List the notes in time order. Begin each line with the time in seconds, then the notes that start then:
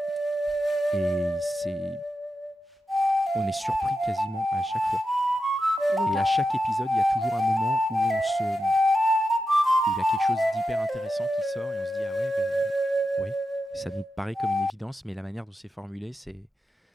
Already playing: D5
2.89 G5
3.27 F5
3.62 A5
3.80 G5
3.98 F5
4.18 A5
4.34 G5
4.70 A5
5.06 B5
5.42 C#6
5.60 E6
5.79 D5
5.97 A#5
6.15 G5
6.50 A5
6.86 G5
7.21 F5
7.39 G5
7.57 A5
7.92 G5
8.10 E5
8.27 F5
8.62 G5
8.95 A5
9.30 A#5
9.48 D6
9.65 C6
9.82 A#5
10.01 A5
10.19 G5
10.36 E5
10.53 F5
10.71 E5
10.89 C5
11.06 D5
11.42 C#5
14.36 G5